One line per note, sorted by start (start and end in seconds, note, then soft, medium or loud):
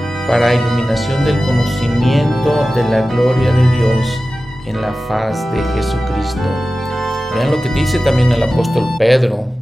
0.00 0.88 F#1 loud
0.00 0.88 F#2 loud
0.00 0.86 D#3 medium
0.00 0.87 F#3 loud
0.00 0.88 B3 medium
0.00 0.89 F#4 medium
0.00 0.40 B4 medium
0.00 0.39 D#5 medium
0.00 0.08 G5 medium
0.00 0.89 B5 loud
0.15 0.26 G5 loud
0.41 0.91 B4 medium
0.41 0.90 D#5 medium
0.41 0.78 F#5 loud
0.80 0.86 E5 medium
0.91 1.16 G1 medium
0.91 1.16 G2 medium
0.91 1.16 E3 medium
0.91 1.16 G3 soft
0.91 1.16 B3 soft
0.91 1.16 G4 medium
0.91 1.46 B4 medium
0.91 1.98 E5 medium
0.91 1.35 G5 loud
0.91 2.02 B5 loud
1.19 1.98 G1 loud
1.19 1.98 G1 medium
1.19 1.98 G2 medium
1.19 1.97 E3 medium
1.19 1.97 G3 medium
1.19 1.98 B3 medium
1.19 1.99 G4 loud
1.33 1.40 A5 medium
1.48 1.98 B4 medium
1.48 1.86 F#5 loud
1.90 1.96 G5 loud
1.99 3.04 A1 medium
1.99 3.04 A2 medium
1.99 3.03 E3 medium
1.99 3.03 A3 medium
1.99 3.04 C4 medium
1.99 2.28 E4 medium
1.99 2.29 G4 medium
1.99 2.15 C5 medium
1.99 3.11 A5 loud
2.03 3.05 G4 medium
2.30 3.06 E4 medium
2.30 3.06 G4 medium
2.30 2.71 C5 loud
2.69 2.82 E5 loud
2.81 2.93 B5 loud
3.09 3.32 B1 medium
3.09 3.33 B1 medium
3.09 3.32 B2 medium
3.09 3.32 D#3 medium
3.09 3.32 F#3 soft
3.09 3.32 B3 soft
3.09 3.32 F#4 medium
3.09 4.14 B4 medium
3.09 4.14 D#5 medium
3.09 3.51 F#5 loud
3.09 5.00 B5 loud
3.35 5.18 F#1 loud
3.35 5.18 F#2 medium
3.35 5.17 D#3 medium
3.35 5.17 F#3 medium
3.35 5.18 B3 medium
3.35 5.19 F#4 medium
3.49 3.62 G5 loud
3.63 3.75 A5 loud
3.90 3.97 B5 loud
3.96 4.04 A5 medium
4.06 4.30 B5 loud
4.32 4.38 G5 medium
4.47 4.59 B5 loud
4.74 5.25 F#4 medium
4.74 5.24 B4 medium
4.74 5.12 D#5 medium
5.14 5.20 F#5 medium
5.27 5.50 E2 medium
5.27 5.51 E2 medium
5.27 5.50 E3 medium
5.27 5.51 G3 soft
5.27 5.50 B3 soft
5.27 5.50 G4 medium
5.27 6.33 G4 medium
5.27 5.55 B4 medium
5.27 5.54 E5 medium
5.27 6.39 G5 medium
5.54 6.32 B1 medium
5.54 6.32 B1 loud
5.54 6.32 B2 medium
5.54 6.31 E3 medium
5.54 6.32 G3 medium
5.54 6.32 B3 medium
5.54 6.33 G4 medium
5.54 6.33 B4 medium
5.54 6.33 E5 medium
5.54 5.93 G5 loud
5.97 6.03 B5 medium
6.10 6.22 A5 medium
6.34 7.39 F#1 loud
6.34 7.38 F#2 medium
6.34 7.37 C3 medium
6.34 7.38 F#3 medium
6.34 7.39 A3 medium
6.34 7.41 A4 medium
6.34 6.89 C5 medium
6.34 6.74 F#5 loud
6.34 6.92 A5 loud
6.38 7.40 F#4 medium
6.78 6.83 G5 medium
6.90 7.41 C5 medium
6.90 7.29 F#5 medium
6.90 7.28 A5 loud
6.90 7.47 C6 loud
7.31 8.34 B4 medium
7.31 8.34 D#5 medium
7.31 8.34 F#5 medium
7.43 7.67 F#1 medium
7.43 7.66 F#2 medium
7.43 7.66 D#3 medium
7.43 7.66 F#3 medium
7.43 7.66 B3 medium
7.43 7.66 F#4 medium
7.43 8.53 B5 loud
7.67 8.46 F#2 medium
7.67 8.45 D#3 medium
7.67 8.46 F#3 medium
7.67 8.47 B3 medium
7.72 8.47 F#1 medium
7.72 8.47 F#4 medium
8.49 8.99 E2 loud
8.49 8.99 E3 medium
8.49 8.99 G3 medium
8.49 8.99 B3 medium
8.49 8.99 F#5 medium
8.49 8.99 A5 loud